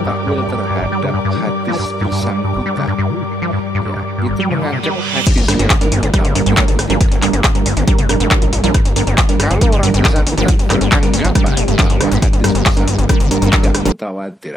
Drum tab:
CC |----------------|----------------|----------------|x---------------|
HH |----------------|----------------|----------------|xxoxxxoxxxoxxxox|
CP |----------------|----------------|----------------|----x-------x---|
SD |----------------|----------------|----------------|--r-----r-----r-|
BD |----------------|----------------|----------------|o---o---o---o---|

CC |----------------|----------------|----------------|----------------|
HH |xxoxxxoxxxoxxxox|xxoxxxoxxxoxxxox|xxoxxxoxxxoxxxox|xxoxxxoxxxoxxxox|
CP |--x-x-------x---|----x-------x---|--x-x-------x---|----x-------x---|
SD |----r-----r-----|r-----r-----r---|--r-----r-----r-|--r-----r-----r-|
BD |o---o---o---o---|o---o---o---o---|o---o---o---o---|o---o---o---o---|